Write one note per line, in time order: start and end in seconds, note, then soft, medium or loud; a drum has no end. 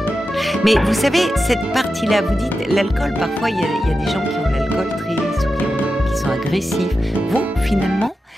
0.07 0.23 A3 medium
0.07 0.24 C#4 medium
0.07 0.24 E4 medium
0.07 0.24 A4 medium
0.07 0.29 E5 medium
0.07 davul high medium
0.27 0.55 E2 medium
0.27 0.41 C#5 medium
0.27 davul high medium
0.39 0.53 D5 loud
0.52 0.70 A3 medium
0.52 0.70 C#4 medium
0.52 0.71 E4 medium
0.52 0.71 A4 medium
0.52 0.93 C#5 medium
0.52 davul high medium
0.74 1.12 A1 loud
0.74 davul low medium
0.96 1.12 A3 medium
0.96 1.12 C#4 medium
0.96 1.13 E4 soft
0.96 1.13 A4 medium
0.96 davul high medium
1.08 davul high soft
1.16 1.32 A3 medium
1.16 1.33 C#4 medium
1.16 1.33 E4 medium
1.16 1.33 A4 medium
1.16 1.37 C#5 loud
1.16 davul high medium
1.34 1.64 A1 medium
1.34 1.72 F5 loud
1.34 davul low medium
1.50 davul high soft
1.62 1.78 A3 medium
1.62 1.79 C#4 medium
1.62 1.79 E4 medium
1.62 1.79 A4 medium
1.71 2.09 E5 medium
1.71 davul high soft
1.83 2.10 E2 medium
1.83 davul high medium
1.97 davul high soft
2.07 2.24 A3 medium
2.07 2.25 C#4 medium
2.07 2.25 E4 medium
2.07 2.26 A4 medium
2.07 2.29 D5 medium
2.07 davul high medium
2.19 davul high soft
2.26 2.67 A1 medium
2.26 2.49 E5 medium
2.26 davul low medium
2.40 davul high soft
2.50 2.67 A3 soft
2.50 2.67 C#4 medium
2.50 2.67 E4 soft
2.50 2.68 A4 medium
2.50 davul high medium
2.70 2.87 A3 medium
2.70 2.87 C#4 medium
2.70 2.87 E4 medium
2.70 2.87 A4 medium
2.70 davul high medium
2.81 davul high soft
2.90 3.20 D2 medium
2.90 3.19 F5 medium
2.90 davul low loud
3.16 3.33 A3 medium
3.16 3.34 D4 medium
3.16 3.34 F4 medium
3.16 3.34 A4 medium
3.16 3.36 G5 medium
3.16 davul high medium
3.37 3.66 A1 medium
3.37 3.65 A5 loud
3.37 davul high medium
3.62 3.79 A3 medium
3.62 3.79 D4 medium
3.62 3.80 F4 medium
3.62 3.80 A4 medium
3.62 3.84 A#5 loud
3.62 davul high medium
3.74 davul high soft
3.83 4.21 D2 medium
3.83 3.97 G5 medium
3.83 davul low medium
3.98 4.06 G5 medium
4.05 4.22 A3 medium
4.05 4.22 D4 medium
4.05 4.23 F4 medium
4.05 4.23 A4 medium
4.05 4.46 F5 medium
4.05 davul high medium
4.18 davul high soft
4.25 4.41 A3 medium
4.25 4.41 D4 medium
4.25 4.42 F4 medium
4.25 4.42 A4 medium
4.25 davul high medium
4.43 4.74 D2 medium
4.43 5.19 E5 medium
4.43 davul low loud
4.70 4.87 A3 medium
4.70 4.88 D4 medium
4.70 4.88 F4 medium
4.70 4.88 A4 medium
4.70 davul high medium
4.91 5.20 A1 medium
4.91 davul high medium
5.17 5.34 A3 medium
5.17 5.34 D4 medium
5.17 5.34 F4 medium
5.17 5.35 A4 medium
5.17 5.39 D5 medium
5.17 davul high medium
5.27 davul high soft
5.37 5.76 D2 loud
5.37 6.42 C#5 medium
5.37 davul low medium
5.60 5.77 A3 medium
5.60 5.77 D4 medium
5.60 5.78 F4 medium
5.60 5.78 A4 medium
5.60 davul high medium
5.70 davul high soft
5.79 5.96 A3 medium
5.79 5.97 D4 medium
5.79 5.97 F4 medium
5.79 5.97 A4 medium
5.79 davul high medium
5.99 6.29 A1 medium
5.99 davul low loud
6.25 6.42 A3 medium
6.25 6.43 C#4 medium
6.25 6.43 E4 medium
6.25 6.43 A4 medium
6.25 davul high medium
6.46 6.75 E2 medium
6.46 davul high medium
6.71 6.89 A3 medium
6.71 6.89 C#4 medium
6.71 6.89 E4 medium
6.71 6.90 A4 medium
6.71 davul high medium
6.83 davul high soft
6.91 7.31 A1 loud
6.91 davul low medium
7.14 7.31 A3 medium
7.14 7.31 C#4 medium
7.14 7.32 E4 medium
7.14 7.32 A4 medium
7.14 davul high medium
7.27 davul high soft
7.34 7.51 A3 medium
7.34 7.51 C#4 medium
7.34 7.51 E4 medium
7.34 7.51 A4 medium
7.34 davul high medium
7.55 7.84 D2 medium
7.55 7.82 F5 medium
7.55 davul low medium
7.69 davul high soft
7.79 7.97 A3 medium
7.79 7.97 D4 medium
7.79 7.98 F4 medium
7.79 7.98 A4 medium
7.79 8.02 G5 medium
7.79 davul high medium
7.92 davul high soft
8.01 8.08 A1 medium
8.01 8.08 A5 medium
8.01 davul high medium